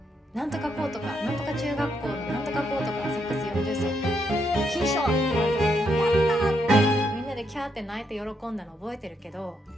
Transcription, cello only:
0.50 G#2
0.77 G#2
1.02 G#2
1.27 A#2
1.52 A#2
1.78 A#2
2.03 C3
2.28 C3
2.53 C3
2.78 C3
3.03 C3
3.29 C3
3.54 F2
3.78 F2
4.03 F2
4.29 C#2
4.54 C#2
4.81 C#2
5.06 D#2
5.33 D#2
5.59 D#2
5.86 D#2
6.13 D#2
6.41 D#2
6.68 G#2

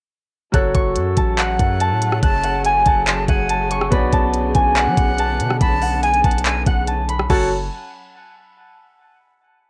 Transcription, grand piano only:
0.52 F#3 F#4 A4 C#5
3.90 B3 F#4 C#5 D5
7.30 F#3 F#4 A4 C#5

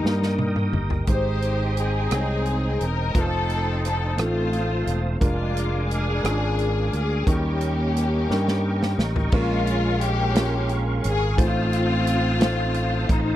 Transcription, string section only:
Already playing: G3 A#3 D#4
1.08 D#4 G4 C5
1.79 C4 D#4 G#4
2.82 A#4
3.17 C4 D#4 A4
3.85 A4
4.21 A3 C4 F4
5.24 G#3 D4 F4
5.92 D4 G#4
6.96 G#4
7.28 A#3 C#4 G4
9.01 D#4
9.34 G#3 C#4 F4
10.01 C#4 G4
11.07 G#4
11.41 C4 F4
13.11 D#4

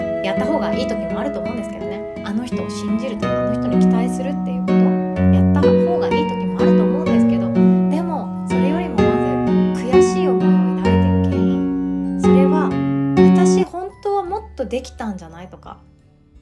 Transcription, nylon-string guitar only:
Already playing: E3 G#4
0.00 E4
0.36 G#3
0.73 E4
1.10 G#3
1.45 E4
1.81 G#4
2.16 E4
2.52 G#3
2.88 E4
3.22 B2 D#5
3.72 F#3 D#4
4.68 F#3 D#4 C#5
5.16 F#2
5.63 F#3 D#4 B4
6.11 A#4
6.59 F#3 D#4 B4
7.06 A#2 C#5
7.55 F#3 E4
8.50 F#3 E4 A#4
8.98 B2 G#4
9.47 F#3 D#4
9.93 F#4
10.40 F#3 D#4
10.85 F#2 A#4
11.32 F#3 C#4
12.24 F#3 C#4 G#4
12.71 C#3
13.17 F#3 C#4 F#4

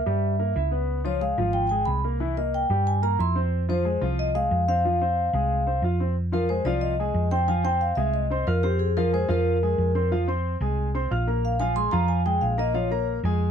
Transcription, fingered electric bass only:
0.06 G2
0.56 C#2
1.38 G#1
1.87 C2
2.70 G2
3.19 F2
4.02 C2
4.51 F2
5.33 C2
5.82 F2
6.65 C2
7.14 F2
7.97 C2
8.47 F2
9.29 F2
9.78 F2
10.61 C2
11.11 A#1
11.93 F2
12.42 A#1
13.23 F2

